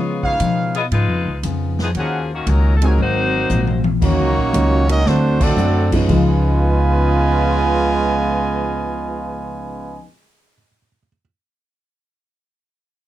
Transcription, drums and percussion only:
0.23 kick medium
0.40 kick soft
0.40 hi-hat pedal medium
0.40 ride medium
0.75 ride soft
0.92 kick soft
0.92 ride medium
1.43 kick soft
1.43 hi-hat pedal medium
1.43 ride medium
1.79 snare soft
1.95 kick soft
1.95 ride medium
2.47 kick soft
2.47 hi-hat pedal medium
2.47 ride medium
2.82 ride medium
2.98 kick soft
3.50 hi-hat pedal medium
3.50 high tom soft
3.67 high tom medium
3.84 high tom medium
4.02 kick medium
4.02 crash medium
4.54 kick soft
4.54 hi-hat pedal medium
4.54 ride medium
4.89 ride medium
5.06 snare medium
5.41 kick loud
5.41 crash medium
5.58 hi-hat pedal medium
5.92 kick medium
5.92 crash medium
6.09 kick medium
6.09 crash medium

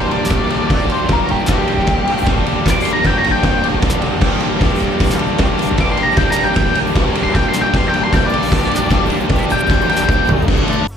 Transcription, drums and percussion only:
0.11 ride medium
0.30 kick loud
0.30 snare loud
0.30 ride loud
0.50 ride medium
0.70 kick loud
0.70 snare loud
0.70 ride loud
0.90 ride medium
1.09 kick loud
1.09 snare loud
1.09 ride loud
1.29 ride medium
1.48 kick loud
1.48 snare loud
1.48 ride loud
1.68 ride medium
1.87 kick loud
1.87 snare loud
1.87 ride loud
2.07 ride medium
2.26 kick loud
2.26 snare loud
2.26 ride loud
2.46 ride medium
2.66 kick loud
2.66 snare loud
2.66 ride loud
2.85 ride medium
3.04 kick loud
3.04 snare loud
3.04 ride loud
3.24 ride medium
3.43 kick loud
3.43 snare loud
3.43 ride loud
3.64 ride medium
3.82 kick loud
3.82 snare loud
3.82 ride loud
4.02 ride medium
4.21 kick loud
4.21 snare loud
4.21 crash loud
4.40 ride medium
4.61 kick loud
4.61 snare loud
4.61 ride medium
4.80 ride medium
5.00 kick loud
5.00 snare loud
5.00 ride loud
5.19 ride medium
5.38 kick loud
5.38 snare loud
5.38 ride loud
5.59 ride medium
5.78 kick loud
5.78 snare loud
5.78 ride loud
5.97 ride medium
6.17 kick loud
6.17 snare loud
6.17 ride loud
6.36 ride medium
6.56 kick loud
6.56 snare loud
6.56 ride loud
6.75 ride medium
6.95 kick loud
6.95 snare loud
6.95 ride loud
7.15 ride medium
7.35 kick loud
7.35 snare loud
7.35 ride loud
7.54 ride medium
7.74 kick loud
7.74 snare loud
7.74 ride loud
7.94 ride medium
8.13 kick loud
8.13 snare loud
8.13 ride loud
8.34 ride medium
8.52 kick loud
8.52 snare loud
8.52 ride loud
8.71 ride medium
8.91 kick loud
8.91 snare loud
8.91 ride loud
9.10 ride medium
9.29 kick loud
9.29 snare loud
9.29 ride loud
9.50 ride medium
9.70 kick loud
9.70 snare loud
9.70 ride loud
9.89 ride medium
10.09 kick loud
10.09 snare medium
10.29 floor tom loud
10.48 kick loud
10.48 snare loud
10.48 crash loud
10.68 ride medium

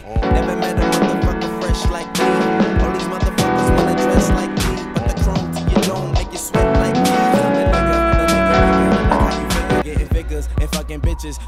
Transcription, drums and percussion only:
0.23 closed hi-hat medium
0.42 closed hi-hat soft
0.62 closed hi-hat medium
0.82 closed hi-hat medium
1.02 snare loud
1.02 closed hi-hat medium
1.22 closed hi-hat soft
1.41 closed hi-hat medium
1.61 closed hi-hat medium
1.82 closed hi-hat medium
2.01 closed hi-hat soft
2.21 closed hi-hat medium
2.40 snare soft
2.40 closed hi-hat medium
2.60 snare loud
2.60 closed hi-hat medium
2.79 closed hi-hat soft
2.99 closed hi-hat medium
3.20 closed hi-hat medium
3.39 kick loud
3.39 closed hi-hat medium
3.58 closed hi-hat soft
3.78 closed hi-hat loud
3.98 closed hi-hat medium
4.17 snare loud
4.17 closed hi-hat medium
4.38 closed hi-hat soft
4.57 kick medium
4.57 closed hi-hat medium
4.77 closed hi-hat medium
4.97 kick loud
4.97 closed hi-hat medium
5.17 closed hi-hat soft
5.36 kick loud
5.36 closed hi-hat loud
5.56 closed hi-hat medium
5.76 snare loud
5.76 closed hi-hat medium
5.96 closed hi-hat soft
6.16 closed hi-hat loud
6.35 closed hi-hat medium
6.55 kick loud
6.55 closed hi-hat medium
6.75 closed hi-hat soft
6.95 closed hi-hat loud
7.14 closed hi-hat medium
7.34 snare loud
7.34 closed hi-hat medium
7.54 closed hi-hat soft
7.74 closed hi-hat medium
7.93 closed hi-hat medium
8.12 kick loud
8.12 closed hi-hat medium
8.33 closed hi-hat soft
8.54 closed hi-hat medium
8.73 closed hi-hat medium
8.92 snare loud
8.92 closed hi-hat medium
9.12 closed hi-hat soft
9.31 closed hi-hat loud
9.51 closed hi-hat medium
9.70 kick loud
9.70 closed hi-hat medium

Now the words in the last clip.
Uh. Never met a motherfucker fresh like me. All these motherfuckers wanna dress like me. But the uh. chrome to your dome make you sweat like me. Cause I'm the nigga, the nigga, nigga. Like how you figure, getting figures and fucking bitches.